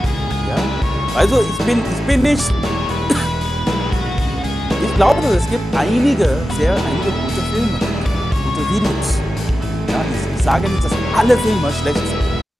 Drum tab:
HH |x-x-x-x-x-x-x-x-|x-x-x-x-x-x-x-x-|x-x-x-x-x-x-x-x-|x-x-x-x-x-x-x-x-|
SD |----o-------o---|----o-------o---|----o-------o---|----o-------o---|
BD |o-----o--o------|o--o----------o-|o-----o--o------|o--o----------o-|

HH |x-x-x-x-x-x-x-x-|x-x-x-x-x-x-x-x-|
SD |----o-------o---|----o-------o---|
BD |o-----o--o------|o--o----------o-|